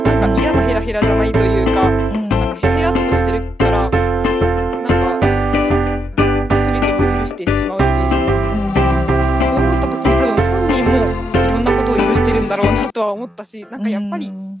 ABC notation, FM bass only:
X:1
M:4/4
L:1/16
Q:1/4=93
K:C
V:1 name="FM bass" clef=bass
A,,,3 E,,,3 A,,,2 A,,,3 G,,,2 z A,,, z | F,,,3 E,,,3 A,,,2 F,,,3 E,,,2 z F,,, z | G,,,3 F,,,3 G,,,2 G,,,3 F,,,2 z G,,, z | C,,3 G,,,3 C,,2 C,,3 B,,,2 z C,, z |
F,,,3 E,,,3 F,,,2 G,,,3 F,,,2 z G,,, z |]